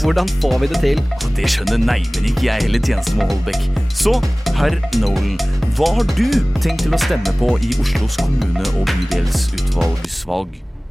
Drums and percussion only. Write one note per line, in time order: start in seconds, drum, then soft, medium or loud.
0.04 kick loud
0.04 ride medium
0.18 open hi-hat soft
0.28 open hi-hat medium
0.28 ride medium
0.41 open hi-hat soft
0.41 claves medium
0.51 kick loud
0.51 snare loud
0.51 ride medium
0.65 snare soft
0.74 open hi-hat medium
0.74 ride medium
0.74 low conga medium
0.74 low woodblock medium
0.87 ride soft
0.97 kick loud
0.97 ride medium
0.97 claves medium
1.11 low woodblock medium
1.21 snare medium
1.21 open hi-hat medium
1.21 ride medium
1.34 ride soft
1.44 kick loud
1.44 snare loud
1.44 ride medium
1.58 claves medium
1.67 open hi-hat medium
1.67 ride medium
1.67 low woodblock medium
1.81 snare soft
1.90 kick loud
1.90 ride medium
2.04 open hi-hat soft
2.14 open hi-hat loud
2.14 ride medium
2.14 claves medium
2.28 open hi-hat soft
2.37 kick loud
2.37 snare loud
2.37 ride medium
2.51 snare medium
2.60 open hi-hat medium
2.60 ride medium
2.60 low conga medium
2.74 claves medium
2.83 kick loud
2.83 ride medium
2.97 low woodblock medium
3.07 open hi-hat medium
3.07 ride medium
3.07 low conga medium
3.21 low woodblock medium
3.30 kick loud
3.30 snare loud
3.30 ride medium
3.30 claves medium
3.53 open hi-hat loud
3.53 ride medium
3.53 low woodblock medium
3.77 kick loud
3.77 ride medium
3.90 open hi-hat soft
3.90 claves medium
4.00 open hi-hat loud
4.00 ride medium
4.14 open hi-hat soft
4.23 kick loud
4.23 snare loud
4.23 ride medium
4.36 snare soft
4.46 open hi-hat medium
4.46 ride medium
4.46 low conga medium
4.46 claves medium
4.46 low woodblock medium
4.60 ride soft
4.60 low conga medium
4.70 kick loud
4.70 ride medium
4.83 low woodblock medium
4.92 snare medium
4.92 open hi-hat medium
4.92 ride medium
5.06 ride soft
5.06 claves medium
5.16 kick loud
5.16 snare loud
5.16 ride medium
5.39 open hi-hat medium
5.39 ride medium
5.39 low woodblock medium
5.53 snare soft
5.62 kick loud
5.62 ride loud
5.76 open hi-hat soft
5.85 open hi-hat medium
5.85 ride medium
6.00 open hi-hat soft
6.09 kick loud
6.09 snare loud
6.09 ride medium
6.09 claves medium
6.23 snare medium
6.32 open hi-hat medium
6.32 ride medium
6.32 low conga medium
6.56 kick loud
6.56 ride medium
6.69 claves medium
6.69 low woodblock medium
6.79 open hi-hat medium
6.79 ride medium
6.79 low conga medium
6.93 low woodblock medium
7.01 kick loud
7.01 snare loud
7.01 clap loud
7.01 ride medium
7.25 open hi-hat medium
7.25 ride medium
7.25 claves medium
7.25 low woodblock soft
7.49 kick loud
7.49 ride medium
7.62 open hi-hat soft
7.71 open hi-hat medium
7.71 ride medium
7.86 open hi-hat soft
7.86 claves medium
7.95 kick loud
7.95 snare loud
7.95 ride medium
8.09 snare soft
8.18 open hi-hat medium
8.18 ride medium
8.18 low conga medium
8.18 low woodblock medium
8.32 ride soft
8.41 kick loud
8.41 ride medium
8.41 claves medium
8.56 low woodblock medium
8.65 snare medium
8.65 open hi-hat medium
8.65 ride medium
8.79 ride soft
8.88 kick loud
8.88 snare loud
8.88 clap loud
8.88 ride medium
9.02 claves medium
9.11 open hi-hat medium
9.11 ride medium
9.11 low woodblock soft
9.25 snare soft
9.35 kick loud
9.35 ride medium
9.48 open hi-hat soft
9.57 open hi-hat medium
9.57 ride medium
9.57 claves medium
9.72 open hi-hat soft
9.81 kick loud
9.81 snare loud
9.81 ride medium
9.95 snare medium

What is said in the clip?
Hvordan får vi det til? Altså, Det skjønner neimen ikke jeg heller, tjenestemann Holbæk. Så, herr Nolan, hva har du tenkt til å stemme på i Oslos kommune- og bydelsutvalgsvalg?